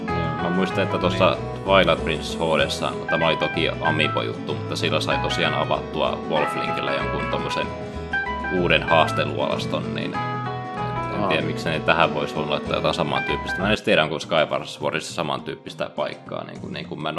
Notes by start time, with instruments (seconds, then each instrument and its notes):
0.08 upright bass E1, steel-string acoustic guitar E2 B2 E3 G#3 B3 E4, clean electric guitar G#4
0.26 steel-string acoustic guitar E3 G#3 B3 E4
0.39 upright bass F#1, steel-string acoustic guitar E3 G#3 B3 E4, clean electric guitar F#4
0.57 steel-string acoustic guitar E3 G#3 B3 E4
0.70 upright bass G#1, steel-string acoustic guitar E2 B2 E3 G#3 B3 E4, clean electric guitar G#4
0.89 steel-string acoustic guitar E3 G#3 B3 E4, clean electric guitar E4
1.01 upright bass A1, steel-string acoustic guitar E3 G#3 B3 E4
1.21 steel-string acoustic guitar E3 G#3 B3 E4
1.33 upright bass B1, steel-string acoustic guitar B2 D#3 A3 B3 F#4
1.53 steel-string acoustic guitar A3 B3 F#4
1.65 upright bass B1, steel-string acoustic guitar D#3 A3 B3 F#4
1.85 steel-string acoustic guitar A3 B3 F#4
1.97 upright bass C#2, steel-string acoustic guitar B2 D#3 A3 B3 F#4
2.16 steel-string acoustic guitar A3 B3 F#4
2.28 upright bass D#2, steel-string acoustic guitar D#3 A3 B3 F#4
2.47 steel-string acoustic guitar A3 B3 F#4
2.59 upright bass E2, steel-string acoustic guitar E2 B2 E3 G#3 B3 E4
2.78 steel-string acoustic guitar E3 G#3 B3 E4
2.90 steel-string acoustic guitar E3 G#3 B3 E4
3.08 steel-string acoustic guitar G#3 B3 E4, clean electric guitar G5
3.13 steel-string acoustic guitar E3
3.21 upright bass C#2, steel-string acoustic guitar E2 B2 E3 G#3 B3 E4, clean electric guitar B5
3.40 steel-string acoustic guitar E3 G#3 B3 E4, clean electric guitar G5
3.53 upright bass B1, steel-string acoustic guitar E3 G#3 B3 E4, clean electric guitar E5
3.73 steel-string acoustic guitar E3 G#3 B3 E4, clean electric guitar D5
3.85 upright bass A1, steel-string acoustic guitar A2 E3 A3 C#4 E4, clean electric guitar G5
4.04 steel-string acoustic guitar A3 C#4 E4, clean electric guitar E5
4.17 steel-string acoustic guitar E3 A3 C#4 E4
4.35 steel-string acoustic guitar A3 C#4 E4
4.48 upright bass G#1, steel-string acoustic guitar A2 E3 A3 C#4 E4
4.66 steel-string acoustic guitar A3 C#4 E4
4.79 upright bass A1, steel-string acoustic guitar E3 A3 C#4 E4
4.98 steel-string acoustic guitar A3 C#4 E4
5.10 upright bass B1, steel-string acoustic guitar B2 D#3 A3 B3 F#4, clean electric guitar B4 G#5
5.29 steel-string acoustic guitar A3 B3 F#4, clean electric guitar D#5 F#5
5.41 upright bass B1, steel-string acoustic guitar D#3 A3 B3 F#4, clean electric guitar D#5 F#5
5.60 steel-string acoustic guitar A3 B3 F#4, clean electric guitar D#5
5.73 upright bass C#2, steel-string acoustic guitar B2 D#3 A3 B3 F#4
5.93 steel-string acoustic guitar A3 B3 F#4
6.04 upright bass D#2, steel-string acoustic guitar D#3 A3 B3 F#4
6.23 steel-string acoustic guitar A3 B3 F#4
6.36 steel-string acoustic guitar E2 B2 E3 G#3 B3 E4, upright bass E2, clean electric guitar G#4 E5
6.54 steel-string acoustic guitar E3 G#3 B3 E4, clean electric guitar G#4 E5
6.67 steel-string acoustic guitar E3 G#3 B3 E4, clean electric guitar G#4 E5
6.86 steel-string acoustic guitar E3 G#3 B3 E4, clean electric guitar E4 C#5
6.98 upright bass B1, steel-string acoustic guitar E2 B2 E3 G#3 B3 E4, clean electric guitar E4 C#5
7.18 steel-string acoustic guitar E3 G#3 B3 E4, clean electric guitar E4 C#5
7.31 steel-string acoustic guitar E3 G#3 B3 E4, clean electric guitar G#4 B4
7.50 steel-string acoustic guitar E3 G#3 B3 E4, clean electric guitar B4
7.61 steel-string acoustic guitar E2 B2 E3 G#3 B3 E4, upright bass E2
7.81 steel-string acoustic guitar E3 G#3 B3 E4
7.93 upright bass D#2, steel-string acoustic guitar E3 G#3 B3 E4
8.12 steel-string acoustic guitar E3 G#3 B3 E4, clean electric guitar G5
8.25 upright bass C#2, steel-string acoustic guitar E2 B2 E3 G#3 B3 E4, clean electric guitar B5
8.44 steel-string acoustic guitar E3 G#3 B3 E4, clean electric guitar G5
8.56 upright bass B1, steel-string acoustic guitar E3 G#3 B3 E4, clean electric guitar E5
8.75 steel-string acoustic guitar E3 G#3 B3 E4, clean electric guitar D5
8.88 upright bass A1, steel-string acoustic guitar A2 E3 A3 C#4 E4, clean electric guitar G5
9.06 steel-string acoustic guitar A3 C#4 E4, clean electric guitar E5
9.18 steel-string acoustic guitar E3 A3 C#4 E4
9.37 steel-string acoustic guitar A3 C#4 E4
9.50 upright bass E1, steel-string acoustic guitar A2 E3 A3 C#4 E4
9.69 steel-string acoustic guitar A3 C#4 E4
9.82 steel-string acoustic guitar E3 A3 C#4 E4
10.00 steel-string acoustic guitar A3 C#4 E4
10.13 upright bass E1, steel-string acoustic guitar E2 B2 E3 G#3 B3 E4, clean electric guitar G#4
10.32 steel-string acoustic guitar E3 G#3 B3 E4
10.44 steel-string acoustic guitar E3 G#3 B3 E4, clean electric guitar F#4
10.64 steel-string acoustic guitar E3 G#3 B3 E4
10.77 upright bass B1, steel-string acoustic guitar E2 B2 E3 G#3 B3 E4, clean electric guitar G#4
10.96 steel-string acoustic guitar E3 G#3 B3 E4, clean electric guitar E4
11.09 steel-string acoustic guitar E3 G#3 B3 E4
11.28 steel-string acoustic guitar E3 G#3 B3 E4
11.39 upright bass B1, steel-string acoustic guitar B2 D#3 A3 B3 F#4
11.60 steel-string acoustic guitar A3 B3 F#4
11.71 steel-string acoustic guitar D#3 A3 B3 F#4
11.90 steel-string acoustic guitar A3 B3 F#4
12.02 upright bass F#1, steel-string acoustic guitar B2 D#3 A3 B3 F#4
12.21 steel-string acoustic guitar A3 B3 F#4
12.34 steel-string acoustic guitar D#3 A3 B3 F#4
12.53 steel-string acoustic guitar A3 B3 F#4
12.65 upright bass E2, steel-string acoustic guitar E2 B2 E3 G#3 B3 E4
12.84 steel-string acoustic guitar E3 G#3 B3 E4
12.96 steel-string acoustic guitar E3 G#3 B3 E4
13.16 steel-string acoustic guitar E3 G#3 B3 E4, clean electric guitar G5
13.28 upright bass C#2, steel-string acoustic guitar E2 B2 E3 G#3 B3 E4, clean electric guitar B5
13.47 steel-string acoustic guitar E3 G#3 B3 E4, clean electric guitar G5
13.59 upright bass B1, steel-string acoustic guitar E3 G#3 B3 E4, clean electric guitar E5